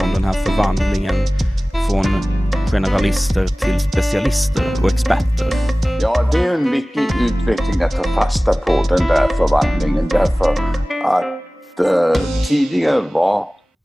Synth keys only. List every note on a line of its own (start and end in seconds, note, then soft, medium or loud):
0.00 0.15 F3 medium
0.00 0.15 A3 medium
0.00 0.15 C4 medium
0.00 0.15 D4 medium
0.46 0.64 F3 medium
0.46 0.64 A3 medium
0.46 0.64 C4 medium
0.46 0.64 D4 medium
2.04 2.49 F3 loud
2.04 2.49 G3 medium
2.04 2.49 B3 medium
2.04 2.49 D4 loud
2.53 2.68 F3 medium
2.53 2.68 G3 medium
2.53 2.68 B3 medium
2.53 2.68 D4 medium
2.99 3.17 F3 medium
2.99 3.17 G3 medium
2.99 3.17 B3 medium
2.99 3.17 D4 medium
4.57 5.02 E3 medium
4.57 5.02 A3 medium
4.57 5.02 B3 medium
4.57 5.02 C4 loud
5.05 5.20 E3 medium
5.05 5.21 A3 medium
5.05 5.21 B3 medium
5.05 5.21 C4 medium
5.51 5.69 E3 medium
5.51 5.69 A3 medium
5.51 5.70 B3 medium
5.51 5.70 C4 medium
7.09 7.54 F3 medium
7.09 7.54 A3 medium
7.09 7.54 C4 medium
7.09 7.54 E4 loud
7.58 7.73 F3 medium
7.58 7.73 A3 medium
7.58 7.73 C4 medium
7.58 7.73 E4 medium
8.04 8.22 F3 medium
8.04 8.22 A3 medium
8.04 8.22 C4 medium
8.04 8.22 E4 medium
9.62 10.07 F3 medium
9.62 10.07 A3 medium
9.62 10.07 C4 medium
9.62 10.07 D4 loud
10.10 10.26 F3 medium
10.10 10.26 A3 medium
10.10 10.26 C4 medium
10.10 10.26 D4 medium
10.56 10.74 F3 medium
10.56 10.75 A3 medium
10.56 10.75 C4 medium
10.56 10.75 D4 medium
12.14 12.38 E3 medium
12.14 12.39 A3 medium
12.14 12.39 B3 medium
12.14 12.39 C4 medium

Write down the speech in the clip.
om, den här förvandlingen från generalister till specialister och experter? Ja, det är en viktig utveckling att ta fasta på den där förvandlingen därför att eh, tidigare var